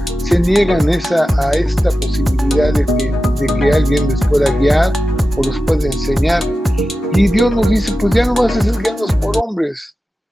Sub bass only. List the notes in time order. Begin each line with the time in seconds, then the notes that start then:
Already playing: D#1
0.31 D#1
1.29 G#1
2.63 F#1
3.00 G#1
3.24 G#1
4.22 G#1
5.19 D#1
7.14 D#1
8.12 D#1
9.09 G#1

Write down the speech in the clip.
se niegan a esta posibilidad de que, de que alguien les pueda guiar o los pueda enseñar. Y Dios nos dice, pues ya no vas a ser guiados por hombres.